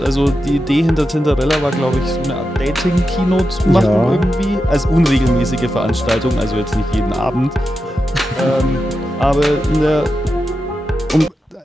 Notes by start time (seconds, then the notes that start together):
Already playing: F3 G#3 C4 F4 G#4 F5 C6
0.06 F1, cross-stick, closed hi-hat
0.27 F1 F4, closed hi-hat
0.47 F#4, closed hi-hat
0.68 G#4
0.89 F1 A#4, cross-stick
1.00 closed hi-hat
1.10 closed hi-hat
1.20 C5
1.31 F1
1.41 A#4, closed hi-hat
1.52 clap
1.62 C3
1.71 F3 G#3 C4 F4 G#4, cross-stick, closed hi-hat
1.91 F1 F3 G#3 C4 C5, closed hi-hat
1.96 F4
2.24 A#4, closed hi-hat
2.35 F2 C5
2.56 F1, cross-stick
2.66 C#5, closed hi-hat
2.76 clap, closed hi-hat
2.87 C5
2.97 F1, closed hi-hat
3.08 A#4, closed hi-hat
3.18 G#4
3.39 F1, cross-stick, closed hi-hat
3.60 F1 F4, closed hi-hat
3.81 F#4, closed hi-hat
4.02 G#2 G#4
4.12 F1
4.23 F1 A#4, cross-stick
4.33 closed hi-hat
4.43 closed hi-hat
4.54 C5
4.64 F1
4.74 G#4, closed hi-hat
4.85 F1
5.06 snare, closed hi-hat, open hi-hat
5.16 F1, closed hi-hat
5.24 F1 F3 G#3 C4 C5, closed hi-hat
5.30 F4
5.58 A#4, closed hi-hat
5.68 C5
5.89 C2, cross-stick
6.00 C#5, closed hi-hat
6.10 clap, closed hi-hat
6.20 C5
6.31 F1, closed hi-hat
6.41 A#4, closed hi-hat
6.52 G#4
6.73 F1, cross-stick, closed hi-hat
6.93 F1 F4, closed hi-hat
7.14 F#4, closed hi-hat
7.35 G#4
7.56 F1 A#4, cross-stick
7.66 closed hi-hat
7.76 closed hi-hat
7.87 C5
7.98 F1
8.08 A#4, closed hi-hat
8.18 clap
8.29 C3
8.38 F3 G#3 C4 F4 G#4, cross-stick, closed hi-hat
8.57 F1 F3 G#3 C4 G#4 C5 F5 C6, closed hi-hat
8.63 F4
8.91 A#4, closed hi-hat
9.02 F2 C5
9.23 F1, cross-stick
9.33 C#5, closed hi-hat
9.43 clap, closed hi-hat
9.54 C5
9.64 F1, closed hi-hat
9.75 A#4, closed hi-hat
9.85 G#4
10.06 F1, cross-stick, closed hi-hat
10.27 F1 F4, closed hi-hat
10.47 F#4, closed hi-hat
10.68 G#2 G#4
10.79 F1
10.89 F1 A#4, cross-stick
11.00 closed hi-hat
11.10 snare, closed hi-hat
11.20 C5, snare